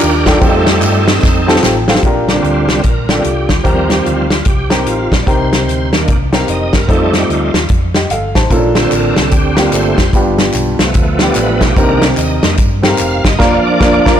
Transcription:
Already playing: D4 D#4 F4 G4 A#4
0.01 D#2, clap, ride, tambourine
0.26 D4 D#4 F4 G4 A4, kick, snare, ride, tambourine
0.40 F2 G3 A3 C4 D#4 F4 G4 G#4 A4, kick, ride, tambourine
0.44 C4 D#4 A4
0.67 snare, ride, tambourine
0.82 G2, clap, ride, tambourine
1.08 snare, ride, tambourine
1.23 F2, kick, snare, tambourine
1.47 C4 D#4 F4 G4 A4 A5, snare, tambourine
1.56 snare
1.63 A1 G5, snare, clap, tambourine
1.88 C4 D#4 F4 G4 A4 F5, snare, tambourine
1.95 snare
2.03 A#1 A#2 D4 F4 G4 A#4, kick, closed hi-hat
2.28 D3 G3 C4 D4, snare, closed hi-hat
2.36 F4
2.44 D2, closed hi-hat
2.69 snare, closed hi-hat
2.83 A#1 A#4, kick, closed hi-hat
3.09 D3 G3 C4 D4 F4 G4 A4, snare, closed hi-hat
3.23 C2 G4, closed hi-hat
3.49 D2, kick, snare, closed hi-hat
3.63 D#2 D#3 F3 G3 C4 D#4 G4 A#4, kick, closed hi-hat
3.90 G4, snare, closed hi-hat
4.05 D2 F4, closed hi-hat
4.30 snare, closed hi-hat
4.45 C2 G4, kick, closed hi-hat
4.70 C4 D#4 G4 A#4, snare, closed hi-hat
4.86 A1 F4, closed hi-hat
5.12 A#1, kick, snare, closed hi-hat
5.23 C4 D#4 D5
5.27 C2 C3 G4 A#4 C5, kick, closed hi-hat
5.53 snare, closed hi-hat
5.68 D2, closed hi-hat
5.93 D#2 D#3 A#3 D4, snare, closed hi-hat
6.08 C2, kick, closed hi-hat
6.32 C4 D#4 G4 A#4 F5, snare, closed hi-hat
6.48 F1 D#5, closed hi-hat
6.73 G1 A#4, kick, snare, closed hi-hat
6.88 F2 G3 A3 C4 D#4 F4 A4, kick, closed hi-hat
7.13 G4, snare, closed hi-hat
7.30 D2 F4, closed hi-hat
7.54 D#2, snare, closed hi-hat
7.68 F2, kick, closed hi-hat
7.95 G4 D#5, snare, closed hi-hat
8.10 G1 A4 F5, closed hi-hat
8.35 A1 D#4 C5 A5, kick, snare, closed hi-hat
8.50 A#1 A#2 A#3 C#4 F4 A4, kick, closed hi-hat, tambourine
8.56 D4
8.75 D3 C4 A4 C5, snare, closed hi-hat, tambourine
8.91 A1 A#4, clap, closed hi-hat, tambourine
9.16 C2 A4, snare, closed hi-hat, tambourine
9.31 D2 G4, kick, closed hi-hat, tambourine
9.56 A#3 C4 F4 G4, snare, closed hi-hat, tambourine
9.62 D4
9.72 G1 D3 A3 C4 C5, clap, closed hi-hat, tambourine
9.98 F1, kick, snare, closed hi-hat, tambourine
10.13 G1 G2 B3 D4 F4 G4, kick, closed hi-hat, tambourine
10.38 snare, closed hi-hat, tambourine
10.54 B1, clap, closed hi-hat, tambourine
10.79 C2 F3 A3 B3, snare, closed hi-hat, tambourine
10.94 D2, kick, closed hi-hat, tambourine
11.19 B3 D4 F4 G4 D5, snare, closed hi-hat, tambourine
11.35 A1 B4, clap, closed hi-hat, tambourine
11.61 B1 G4, kick, snare, closed hi-hat, tambourine
11.76 C2 C3 D#3 A#3 C4 D4 D#4 G4 A#4, kick, closed hi-hat, tambourine
12.02 D5, snare, closed hi-hat, tambourine
12.17 D#2 D#5, clap, closed hi-hat, tambourine
12.43 F2 D#3 A#3 D4, snare, closed hi-hat, tambourine
12.57 G2, kick, closed hi-hat, tambourine
12.82 C4 D#4 G4 A4 F5, snare, closed hi-hat, tambourine
12.89 A#4
12.98 F1, clap, closed hi-hat, tambourine
13.24 G1 D#5, kick, snare, closed hi-hat, tambourine
13.39 F1 F3 A#3 D4 F4 A#4 D5, kick, snare, crash
13.57 F5
13.67 D5
13.80 F1 A#3 D4 F4 A#4, kick, snare
14.05 F1 A#3 D4 F4 A#4, kick, snare

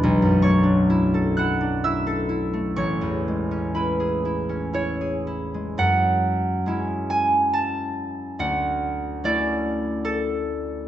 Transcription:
Already playing: F#3 D4 F#4 B4 C#5 D5 F#5 B5 D6 F#6
0.03 B1
0.22 F#2
0.42 A3 C#5 C#6
0.63 D4
0.90 E4
1.14 A4
1.37 E4 F#5 F#6
1.61 D4
1.84 E4 E5 E6
2.07 A4
2.29 E4
2.53 A3
2.76 A1 C#5 C#6
3.01 E2
3.28 G#3
3.51 C#4
3.75 E4 B4 B5
4.00 G#4
4.25 E4
4.49 C#4
4.73 E4 C#5
5.01 G#4
5.27 E4
5.54 G#3
5.78 F#2 F#5
6.66 G#3 C#4 E4
7.10 G#5
7.53 A5
8.39 D2 F#5
9.24 A3 C#4 E4 D5
10.05 A4

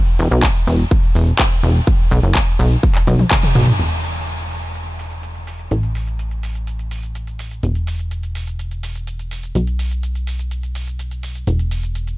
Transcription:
0.07 closed hi-hat, shaker
0.19 E1, open hi-hat, shaker
0.31 B1, closed hi-hat, shaker
0.43 kick, clap, closed hi-hat, shaker
0.55 closed hi-hat, shaker
0.67 E1, open hi-hat, shaker
0.79 closed hi-hat, shaker
0.91 kick, closed hi-hat, shaker
1.03 closed hi-hat, shaker
1.15 E1, open hi-hat, shaker
1.27 closed hi-hat, shaker
1.39 kick, clap, closed hi-hat, shaker
1.51 closed hi-hat, shaker
1.63 E1, open hi-hat, shaker
1.75 closed hi-hat, shaker
1.87 kick, closed hi-hat, shaker
1.99 closed hi-hat, shaker
2.11 B1, open hi-hat, shaker
2.23 F#1, closed hi-hat, shaker
2.35 kick, clap, closed hi-hat, shaker
2.47 closed hi-hat, shaker
2.59 B1, open hi-hat, shaker
2.71 closed hi-hat, shaker
2.83 kick, closed hi-hat, shaker
2.95 clap, closed hi-hat, shaker
3.07 B1, open hi-hat, high tom, shaker
3.19 closed hi-hat, high tom, shaker
3.31 kick, clap, closed hi-hat, mid tom, shaker
3.43 closed hi-hat, mid tom, shaker
3.55 B1, mid tom, open hi-hat, shaker
3.67 mid tom, shaker
3.79 E1, closed hi-hat, shaker
3.91 shaker
4.03 open hi-hat, shaker
4.15 closed hi-hat, shaker
4.27 closed hi-hat, shaker
4.39 closed hi-hat, shaker
4.51 open hi-hat, shaker
4.63 closed hi-hat, shaker
4.75 closed hi-hat, shaker
4.87 closed hi-hat, shaker
4.99 open hi-hat, shaker
5.11 closed hi-hat, shaker
5.23 closed hi-hat, shaker
5.35 closed hi-hat, shaker
5.47 open hi-hat, shaker
5.59 closed hi-hat, shaker
5.71 A1, closed hi-hat, shaker
5.83 closed hi-hat, shaker
5.95 open hi-hat, shaker
6.07 closed hi-hat, shaker
6.19 closed hi-hat, shaker
6.31 closed hi-hat, shaker
6.43 open hi-hat, shaker
6.55 closed hi-hat, shaker
6.67 closed hi-hat, shaker
6.79 closed hi-hat, shaker
6.91 open hi-hat, shaker
7.03 closed hi-hat, shaker
7.15 closed hi-hat, shaker
7.27 closed hi-hat, shaker
7.39 open hi-hat, shaker
7.51 closed hi-hat, shaker
7.63 E1, closed hi-hat, shaker
7.75 closed hi-hat, shaker
7.87 open hi-hat, shaker
7.99 closed hi-hat, shaker
8.11 closed hi-hat, shaker
8.23 closed hi-hat, shaker
8.35 open hi-hat, shaker
8.47 closed hi-hat, shaker
8.59 closed hi-hat, shaker
8.71 closed hi-hat, shaker
8.83 open hi-hat, shaker
8.95 closed hi-hat, shaker
9.07 closed hi-hat, shaker
9.19 closed hi-hat, shaker
9.31 open hi-hat, shaker
9.43 closed hi-hat, shaker
9.55 B1, closed hi-hat, shaker
9.67 closed hi-hat, shaker
9.79 open hi-hat, shaker
9.91 closed hi-hat, shaker
10.03 closed hi-hat, shaker
10.15 closed hi-hat, shaker
10.27 open hi-hat, shaker
10.39 closed hi-hat, shaker
10.51 closed hi-hat, shaker
10.63 closed hi-hat, shaker
10.75 open hi-hat, shaker
10.87 closed hi-hat, shaker
10.99 closed hi-hat, shaker
11.11 closed hi-hat, shaker
11.23 open hi-hat, shaker
11.35 closed hi-hat, shaker
11.47 E1, closed hi-hat, shaker
11.59 closed hi-hat, shaker
11.71 open hi-hat, shaker
11.83 closed hi-hat, shaker
11.95 closed hi-hat, shaker
12.07 closed hi-hat, shaker

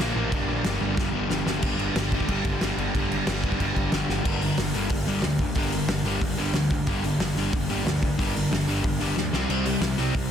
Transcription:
Already playing: A#1
0.00 A#2 D3 F3 A#3 D4
0.15 A1 A#2 F3 A#3
0.32 G1 G2 D3 G3 A#3 D4, kick, crash
0.47 A#1 G2 D3 G3
0.64 G1 G2 D3 G3, snare, crash
0.81 G1 G2 D3 G3
0.97 G1 G2 D3 G3, kick, snare
1.12 G1 G2 D3 G3
1.28 G1 G2 D3 G3, snare
1.45 G1 G2 D3 G3 A#3 D4, snare
1.62 G1 G2 D3 G3, kick, crash
1.78 G1, crash
1.95 G1 G2 D3 G3, snare, crash
2.12 G2 D3 G3, kick, crash
2.20 kick
2.28 G1 G2 D3 G3, kick, crash
2.44 G1, kick, crash
2.61 G1 G2 D3 G3, snare, crash
2.77 G1 G2 D3 G3, crash
2.94 G1 G2 D3 G3, kick, crash
3.10 G1, crash
3.27 G1 G2 D3 G3, snare, crash
3.44 G2 D3 G3, kick, crash
3.52 kick
3.60 G1 G2 D3 G3, kick, crash
3.76 G1, kick, crash
3.92 G1 G2 D3 G3, snare, crash
4.09 G1 G2 D3 G3, snare
4.25 G1 G2 D3 G3 A#3 D4 A#4, kick, crash
4.42 G2 D3, open hi-hat
4.58 G1 G2 D3, snare, open hi-hat
4.74 G1 G2 D3 G3, open hi-hat
4.90 G1 G2 D3, kick, open hi-hat
5.06 G1 G2 D3 G3, open hi-hat
5.22 D2 G2 D3, snare, open hi-hat
5.38 G2 D3, kick, open hi-hat
5.55 G1 G2 D3 G3 A#3 D4, kick, open hi-hat
5.59 A#4
5.72 G2 D3, open hi-hat
5.87 G1 G2 D3, snare, open hi-hat
6.03 G1 G2 D3 G3, open hi-hat
6.21 G1 G2 D3, kick, open hi-hat
6.36 G1 G2 D3 G3, open hi-hat
6.53 D2 G2 D3, snare, open hi-hat
6.70 G2 D3, kick, open hi-hat
6.87 G1 G2 D3 G3 A#3 D4 A#4, kick, open hi-hat
7.04 G2 D3, open hi-hat
7.18 G1 G2 D3, snare, open hi-hat
7.34 G1 G2 D3, open hi-hat
7.38 G3
7.53 G1 G2 D3, kick, open hi-hat
7.68 G1 G2 D3 G3, open hi-hat
7.84 D2 G2 D3, snare, open hi-hat
8.02 G2 D3, kick, open hi-hat
8.18 G1 G2 D3 G3 A#3 D4 A#4, kick, open hi-hat
8.34 G2 D3, open hi-hat
8.51 G1 G2 D3, snare, open hi-hat
8.67 G1 G2 D3 G3, open hi-hat
8.84 G1 G2 D3, kick, open hi-hat
9.00 G1 G2 D3 G3, open hi-hat
9.16 D2 G2 D3, snare
9.33 C2 C3 G3 C4 E4 G4, snare
9.49 C2 C3 G3 C4, crash
9.66 C3 G3, open hi-hat
9.81 C2 C3 G3, snare, open hi-hat
9.97 C2 C3 G3 C4, open hi-hat
10.14 C2 C3 G3, kick, open hi-hat

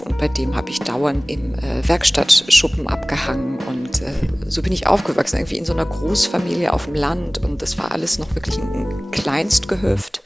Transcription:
Already playing: F#5 G#5
0.08 B1 F#3 B3 C#4 D#4 A#4, kick
0.43 F#3 B3 C#4 D#4 B4
0.81 snare
1.15 kick
1.35 A#1
1.85 kick
2.04 G#1
2.20 snare
2.54 F#1
2.73 kick
2.88 D#1 G3 C#4 D#4 E4 A#4 E5, kick
3.23 G3 C#4 D#4 E4 A#4 C#5
3.60 snare
3.94 kick
4.13 G1
4.29 kick
4.64 kick
4.83 E1
4.99 snare
5.33 D#1, kick
5.67 G#1 G#3 B3 D#4 F#4 A#4 B4, kick
6.04 G#3 B3 D#4 F#4 A#4 C#5
6.39 snare
6.73 kick
6.92 F#1
7.43 kick
7.62 E1
7.78 snare
8.13 D#1
8.31 kick
8.45 G1 G3 B3 D4 F4 A4, kick
8.50 A4
8.82 G3 B3 D4 F4 B4
9.18 snare
9.52 kick
9.72 G1
9.87 G2, kick

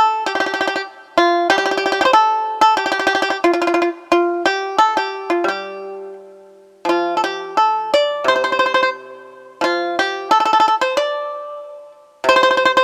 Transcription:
Already playing: F3 A4
0.26 G4
0.35 G4
0.40 G4
0.46 G4
0.54 G4
0.61 G4
0.67 G4
0.76 G4
1.18 F4
1.50 G3 G4
1.58 G4
1.66 G4
1.71 G4
1.77 G4
1.86 G4
1.92 G4
2.01 G4
2.05 C5
2.13 A4
2.61 A4
2.77 G4
2.86 G4
2.92 G4
2.99 G4
3.07 G4
3.15 G4
3.22 G4
3.30 G4
3.44 F4
3.53 F4
3.62 F4
3.67 F4
3.74 F4
3.82 F4
4.12 F4
4.46 G4
4.78 A4
4.97 G4
5.30 F4
5.44 G3
5.48 G4
6.85 F3
6.89 F4
7.17 A4
7.24 G4
7.57 A4
7.94 D5
8.24 C3 C5
8.36 C5
8.44 C5
8.52 C5
8.59 C5
8.66 C5
8.74 C5
8.83 C5
9.61 F3 F4
9.99 G4
10.31 A4
10.40 A4
10.45 A4
10.53 A4
10.60 A4
10.68 A4
10.81 C5
10.97 D5
12.24 C3
12.29 C5
12.36 C5
12.43 C5
12.51 C5
12.57 C5
12.65 C5
12.77 C5

